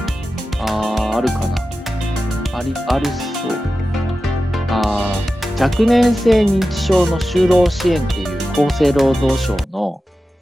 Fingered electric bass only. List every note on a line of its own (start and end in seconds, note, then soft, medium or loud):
0.08 0.33 F1 loud
0.53 0.78 F1 loud
1.27 1.77 F1 loud
1.87 2.36 A1 medium
2.46 2.71 F1 loud
2.90 3.15 F1 medium
3.65 4.14 F1 loud
4.24 4.73 F1 medium
4.83 5.21 G1 loud
5.28 6.15 G1 medium
6.32 6.57 D2 loud
6.62 6.74 D2 loud
6.77 7.14 D2 loud
7.21 7.58 G1 loud
7.66 8.52 G1 medium
8.70 8.94 D2 loud
8.99 9.12 D2 loud
9.14 9.51 C2 loud
9.59 9.64 F1 loud